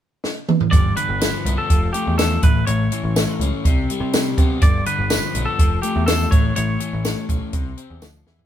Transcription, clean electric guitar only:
0.71 D5
0.97 B4
1.58 A4
1.93 G4
2.18 A4
2.44 B4
2.67 C#5
4.63 D5
4.87 B4
5.46 A4
5.82 G4
6.06 A4
6.31 C#5
6.56 C#5

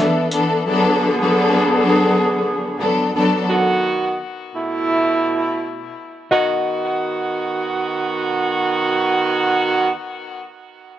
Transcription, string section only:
0.00 E3 B3 D4 A4
0.32 E3 B3 D4 A4
0.66 F#3 B3 D4 A4
1.21 F#3 B3 D4 A4
2.79 F#3 B3 D4 A4
3.15 F#3 B3 D4 A4

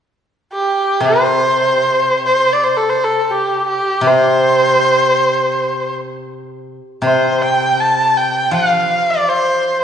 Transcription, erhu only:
0.53 G4
1.01 C5
2.26 C5
2.53 D5
2.64 C5
2.77 A4
2.89 C5
3.04 A4
3.19 A4
3.31 G4
3.67 G4
4.07 C5
7.05 C5
7.42 G5
7.80 A5
8.17 G5
8.54 F5
9.10 D5
9.29 C5

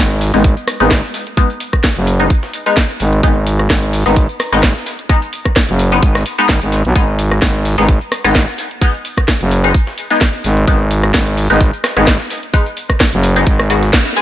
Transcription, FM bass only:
Already playing: G#1
0.34 G#1
0.80 G#1
1.97 F#1
3.00 G#1
3.23 G#1
3.70 G#1
4.06 G#1
4.52 G#1
5.69 F#1
6.03 G#1
6.49 G#1
6.62 G#1
6.85 B1
6.96 G#1
7.42 G#1
7.78 G#1
8.25 G#1
9.41 F#1
10.44 G#1
10.68 G#1
11.14 G#1
11.50 G#1
11.97 G#1
13.13 F#1
13.47 G#1

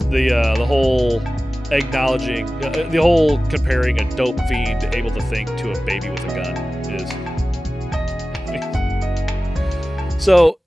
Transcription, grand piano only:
4.39 F#5
4.66 D#5
4.93 B4
5.47 A#4
5.74 B4
6.01 C#5
6.28 D#5
7.94 D#5
8.48 E5
8.75 F#5
9.02 D#5
9.56 C#5

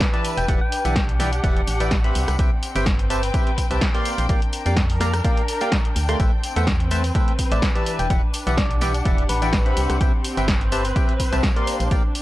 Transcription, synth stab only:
0.13 E3 G4 B4 D5 E5 A5
0.48 E3 G4 B4 D5 E5 F#5
0.85 E3 G4 B4 D5 E5 F#5
1.20 E3 G4 B4 D5 E5 G5
1.44 E3 G4 B4 D5 E5 F#5
1.80 E3 G4 B4 D5 E5 G5
2.04 C4 G4 B4 C5 E5 B5
2.39 C4 G4 B4 C5 E5 G5
2.76 C4 G4 B4 C5 E5 G5
3.10 C4 G4 B4 C5 E5 A5
3.34 C4 G4 B4 C5 E5 G5
3.71 C4 G4 B4 C5 E5 A5
3.95 A#3 G4 A#4 D5 F5 C6
4.29 A#3 G4 A#4 D5 F5 G5
4.66 A#3 G4 A#4 D5 F5 G5
5.01 A#3 G4 A#4 D5 F5 A#5
5.24 A#3 G4 A#4 D5 F5 G5
5.61 A#3 G4 A#4 D5 F5 G5
6.09 A3 G4 A#4 D5 F5 C6
6.20 A3 A4 B4 C5 E5 G5
6.56 A3 A4 B4 C5 E5 F#5
6.91 A3 A4 B4 C5 E5 A5
7.15 A3 A4 B4 C5 E5 G5
7.52 A3 A4 B4 C5 E5 A5
7.75 E3 G4 B4 D5 E5 A5
8.10 E3 G4 B4 D5 E5 F#5
8.47 E3 G4 B4 D5 E5 F#5
8.82 E3 G4 B4 D5 E5 G5
9.05 E3 G4 B4 D5 E5 F#5
9.42 E3 G4 B4 D5 E5 G5
9.66 C4 G4 B4 C5 E5 B5
10.01 C4 G4 B4 C5 E5 G5
10.37 C4 G4 B4 C5 E5 G5
10.72 C4 G4 B4 C5 E5 A5
10.96 C4 G4 B4 C5 E5 G5
11.33 C4 G4 B4 C5 E5 A5
11.56 A#3 G4 A#4 D5 F5 C6
11.91 A#3 G4 A#4 D5 F5 G5

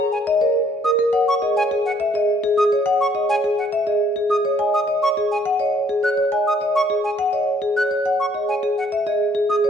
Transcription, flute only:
0.12 G#5
0.84 D#6
1.28 C#6
1.57 G#5
1.85 F#5
2.58 D#6
3.01 C#6
3.29 G#5
3.58 F#5
4.30 D#6
4.74 D#6
5.03 C#6
5.31 G#5
6.04 F#6
6.47 D#6
6.75 C#6
7.04 G#5
7.77 F#6
8.20 C#6
8.49 G#5
8.78 F#5
9.50 D#6

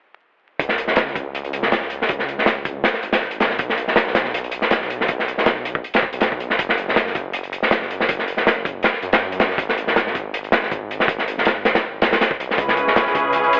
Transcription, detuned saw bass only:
0.59 C#2
0.88 C#2
1.34 C#2
2.09 C#2
2.38 C#2
3.03 G#1
3.59 B1
3.88 B1
4.34 B1
5.09 B1
5.38 B1
6.13 B1
6.59 F#1
6.88 F#1
7.34 F#1
8.09 F#1
8.38 F#1
9.02 F#2
9.58 G#1
9.87 G#1
10.34 G#1
11.08 G#1
11.38 G#1
12.02 G#2
12.40 B1
12.50 B1
12.58 C#2
12.88 C#2
13.34 C#2

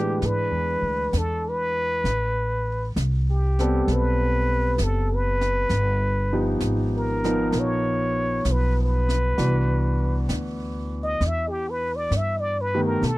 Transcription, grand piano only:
Already playing: D3 E3 G#3 A3 B3 D4 F4 B4
3.60 G3 B3 C4 A4
6.33 F3 B3 D#4 G4
7.24 F3 B3 D#4 A#4
9.38 E3 B3 D4 F#4
12.74 D#3 A3 B3 G4

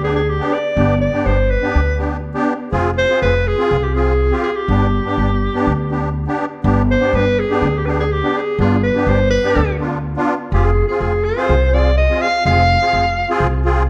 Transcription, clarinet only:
0.04 G#4
0.16 G#4
0.29 G4
0.53 D5
1.01 D5
1.26 C5
1.50 B4
2.98 C5
3.22 B4
3.47 G#4
3.83 G4
3.94 G#4
4.43 G#4
4.55 G4
6.91 C5
7.15 B4
7.39 G#4
7.77 G4
7.85 B4
7.89 G#4
8.00 G#4
8.12 G4
8.37 G#4
8.61 G#4
8.83 B4
9.08 C5
9.30 B4
10.53 G4
10.65 G#4
10.88 G#4
11.01 G#4
11.24 C5
11.74 D5
11.97 D#5
12.22 F5
12.46 F5

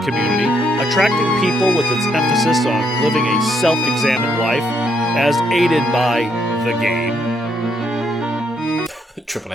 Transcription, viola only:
Already playing: F#3
0.11 D#3
0.28 G#3
0.46 B3
0.61 D#4
0.78 B3
0.94 G#3
1.11 D#3
1.28 G#3
1.46 B3
1.62 D#4
1.79 B3
1.96 G#3
2.13 D#3
2.30 A3
2.47 B3
2.64 D#4
2.82 B3
2.98 A3
3.15 D#3
3.32 A3
3.49 B3
3.66 D#4
3.83 B3
4.00 A3
4.17 D3
4.34 F3
4.51 A#3
4.69 D4
4.86 A#3
5.04 F3
5.22 D3
5.40 F3
5.58 F#3
5.76 A#3
5.94 B3
6.13 D#4
6.31 F3
6.49 A#3
6.69 D4
6.88 F4
7.07 D4
7.26 A#3
7.44 F3
7.63 A#3
7.81 D4
8.01 F4
8.20 D4
8.39 A#3
8.59 D#4
8.78 F#4

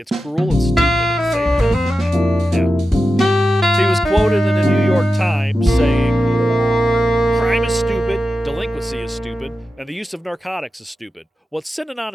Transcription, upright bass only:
0.50 A#1
1.46 C2
1.58 A1
1.71 F2
2.92 G#2
4.03 muted upright bass stroke
4.17 G#2
5.66 A#1

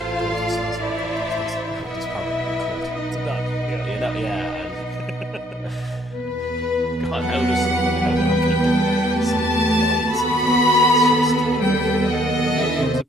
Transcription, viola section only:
Already playing: A4 C5
0.32 D5
0.83 C5
1.87 B4 D#5
6.16 B3 B4
10.13 B3 A4

